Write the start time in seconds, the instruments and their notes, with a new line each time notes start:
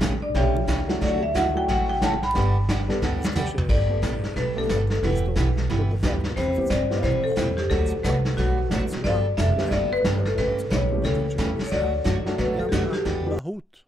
0.01 upright bass A1, steel-string acoustic guitar C#3 E3 A3 C#4 G4, kick, snare, hi-hat pedal
0.22 marimba D4 D5
0.34 upright bass B1, steel-string acoustic guitar C#3 E3 A3 C#4 G4, marimba G4 C#5 E5 G5, brush sweep, kick, snare
0.67 upright bass C#2, steel-string acoustic guitar C#3 E3 A3 C#4 G4, kick, snare, hi-hat pedal
0.88 upright piano F#3 A3 D4 E4 F#4, snare
1.01 upright bass D2, steel-string acoustic guitar D3 F#3 A3 E4 F#4, marimba D5, brush sweep, kick, snare
1.23 marimba E5
1.34 steel-string acoustic guitar D3 F#3 A3 E4 F#4, marimba F#5, kick, snare, hi-hat pedal
1.54 upright piano F#3 A3 D4 E4 F#4, marimba G5
1.68 upright bass A1, steel-string acoustic guitar D3 F#3 A3 E4 F#4, marimba F#5, brush sweep, kick, snare
1.89 marimba G5
2.02 steel-string acoustic guitar D3 F#3 A3 E4 F#4, marimba A5, kick, snare, hi-hat pedal
2.23 marimba B5, snare
2.34 upright bass G1, steel-string acoustic guitar D3 G3 B3 D4 G4, upright piano G3 B3 D4 G4 B4, brush sweep, kick, snare
2.69 steel-string acoustic guitar D3 G3 B3 D4 G4, kick, snare, hi-hat pedal
2.88 upright piano G3 B3 D4 G4 A4, snare
3.02 upright bass D2, steel-string acoustic guitar D3 G3 B3 D4 G4, snare
3.24 snare
3.36 steel-string acoustic guitar D3 G3 B3 D4 G4, floor tom, hi-hat pedal
3.58 floor tom
3.69 upright bass G1, steel-string acoustic guitar G3 B3 D4 A4, marimba D5, brush sweep, kick, snare, crash
3.89 upright piano A3 B3 D4 G4 A4
4.02 upright bass A1, steel-string acoustic guitar G3 B3 D4 A4, kick, snare, hi-hat pedal
4.23 muted upright bass stroke, snare
4.36 upright bass B1, steel-string acoustic guitar G3 B3 D4 A4, marimba B4, brush sweep, kick, snare
4.56 upright piano A3 B3 D4 G4 A4, marimba A4
4.69 upright bass G1, steel-string acoustic guitar G3 B3 D4 A4, kick, snare, hi-hat pedal
4.90 marimba A4, snare
5.03 upright bass E1, steel-string acoustic guitar E3 B3 E4 G4 B4, marimba B4, brush sweep, kick, snare
5.36 upright bass B1, steel-string acoustic guitar E3 B3 E4 G4 B4, kick, snare, hi-hat pedal
5.57 snare
5.69 upright bass G1, steel-string acoustic guitar E3 B3 E4 G4 B4, brush sweep, kick, snare
6.03 upright bass D2, steel-string acoustic guitar E3 B3 E4 G4 B4, upright piano G3 B3 E4 G4 B4, kick, snare, hi-hat pedal
6.24 snare
6.36 upright bass E2, steel-string acoustic guitar E3 G3 C4 E4 B4, marimba C5, brush sweep, kick, snare
6.56 upright piano G3 B3 C4 E4 G4, muted upright bass stroke
6.70 upright bass G2, steel-string acoustic guitar E3 G3 C4 E4 B4, marimba D5, kick, snare, hi-hat pedal
6.90 upright piano G3 B3 E4 G4, snare
7.03 upright bass B2, steel-string acoustic guitar E3 G3 C4 E4 B4, marimba C5, brush sweep, kick, snare
7.24 marimba A4
7.36 upright bass E2, steel-string acoustic guitar E3 G3 C4 E4 B4, kick, snare, hi-hat pedal
7.57 marimba G4, snare
7.70 upright bass D2, steel-string acoustic guitar D3 F#3 A3 D4 F#4 B4, marimba A4, brush sweep, kick, snare
7.91 muted upright bass stroke
8.03 upright bass C2, steel-string acoustic guitar D3 F#3 A3 D4 F#4 B4, marimba B4, kick, snare, hi-hat pedal
8.25 snare
8.37 upright bass B1, steel-string acoustic guitar D3 F#3 A3 D4 F#4 B4, marimba F#4, brush sweep, kick, snare
8.69 upright bass A1, steel-string acoustic guitar D3 F#3 A3 D4 F#4 B4, upright piano F#3 A3 B3 D4 F#4, kick, snare, hi-hat pedal
8.92 snare
9.04 upright bass G1, steel-string acoustic guitar G3 B3 D4 A4, marimba D5, brush sweep, kick, snare
9.37 upright bass F1, steel-string acoustic guitar G3 B3 D4 A4, marimba E5, kick, snare, hi-hat pedal
9.58 upright piano G3 A3 B3 D4 G4, muted upright bass stroke, snare
9.71 upright bass F#1, steel-string acoustic guitar G3 B3 D4 A4, marimba D5, brush sweep, kick, snare
9.93 marimba B4
10.04 upright bass G1, upright piano G3 A3 B3 D4 G4, steel-string acoustic guitar G3 B3 D4 A4, kick, snare, hi-hat pedal
10.25 marimba A4, snare
10.38 upright bass A1, steel-string acoustic guitar C#3 E3 A3 C#4 G4, marimba B4, brush sweep, kick, snare
10.70 upright bass B1, steel-string acoustic guitar C#3 E3 A3 C#4 G4, marimba C#5, kick, snare, hi-hat pedal
10.91 upright piano G3 A3 C#4 E4 G4
11.04 upright bass C#2, steel-string acoustic guitar C#3 E3 A3 C#4 G4, marimba A4, brush sweep, kick, snare
11.37 upright bass E2, steel-string acoustic guitar C#3 E3 A3 C#4 G4, upright piano G3 A3 C#4 E4 A4, kick, snare, hi-hat pedal
11.59 muted upright bass stroke, snare
11.66 marimba C#5
11.71 upright bass D2, steel-string acoustic guitar D3 F#3 A3 D4 F#4, marimba D5, brush sweep, kick, snare
12.04 upright bass F#2, steel-string acoustic guitar D3 F#3 A3 D4 F#4, kick, snare, hi-hat pedal
12.25 upright piano F#3 A3 D4 F#4 A4, muted upright bass stroke, snare
12.38 upright bass A2, steel-string acoustic guitar D3 F#3 A3 D4 F#4, marimba B4, brush sweep, kick, snare
12.59 marimba A4, muted upright bass stroke
12.69 upright bass F#2, steel-string acoustic guitar D3 F#3 A3, marimba F#4 G4, kick, snare, hi-hat pedal
12.73 steel-string acoustic guitar D4 F#4
12.93 marimba G4, snare
13.05 upright bass E2, steel-string acoustic guitar E3 B3 D4 G4, brush sweep, kick, snare
13.25 upright piano G3 B3 D4 E4 G4